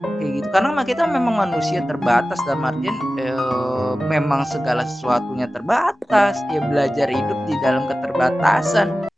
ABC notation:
X:1
M:2/4
L:1/16
Q:1/4=119
K:Dblyd
V:1 name="Grand piano"
c3 e =d3 _f | f3 g f4 | a3 c' b3 c' | d'3 e' d'4 |
e3 g f2 g2 | a6 z2 | e f a g f e f g | [ca]3 b [ca]2 f d |
c d f e [F=d]3 =e |]
V:2 name="Grand piano" clef=bass
A,4 G,4 | F,4 E,2 D,2 | F,4 E,2 C,2 | D,4 B,,2 A,,2 |
E,4 E,4 | [A,CE]4 z4 | C,4 B,,4 | A,,4 C,4 |
F,2 E,2 =E,2 G,2 |]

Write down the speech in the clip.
kayak gitu. Karena kita memang manusia terbatas dalam artian eh, memang segala sesuatunya terbatas. Ya belajar hidup di dalam keterbatasan